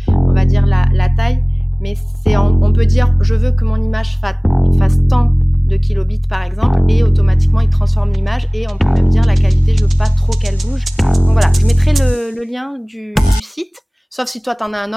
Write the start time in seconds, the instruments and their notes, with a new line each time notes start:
0.08 fretless electric bass F1, shaker
0.23 shaker
0.50 shaker
0.63 shaker
0.78 shaker
1.05 shaker
1.18 shaker
1.33 shaker
1.60 shaker
1.72 shaker
1.87 shaker
2.14 shaker
2.26 fretless electric bass F1, shaker
2.41 shaker
2.69 shaker
2.82 shaker
2.97 shaker
3.24 shaker
3.36 shaker
3.50 shaker
3.77 shaker
3.90 shaker
4.05 shaker
4.32 shaker
4.45 fretless electric bass F1, shaker
4.59 shaker
4.86 shaker
4.99 shaker
5.13 shaker
5.41 shaker
5.53 shaker
5.68 shaker
5.96 shaker
6.08 shaker
6.23 shaker
6.51 shaker
6.63 fretless electric bass F1, shaker
6.78 shaker
7.05 shaker
7.17 shaker
7.32 shaker
7.59 shaker
7.72 shaker
7.86 shaker
8.14 shaker
8.27 shaker
8.42 shaker
8.69 shaker
8.81 fretless electric bass F1, shaker
8.96 shaker
9.23 shaker
9.36 shaker
9.51 shaker
9.78 shaker
9.91 shaker
10.05 shaker
10.32 shaker
10.45 shaker
10.60 shaker
10.87 shaker
10.99 fretless electric bass F1, shaker
11.14 shaker
11.42 shaker
11.54 shaker
11.69 shaker
11.96 shaker
13.17 fretless electric bass F1, kick, closed hi-hat, crash, low woodblock, shaker
13.32 closed hi-hat, shaker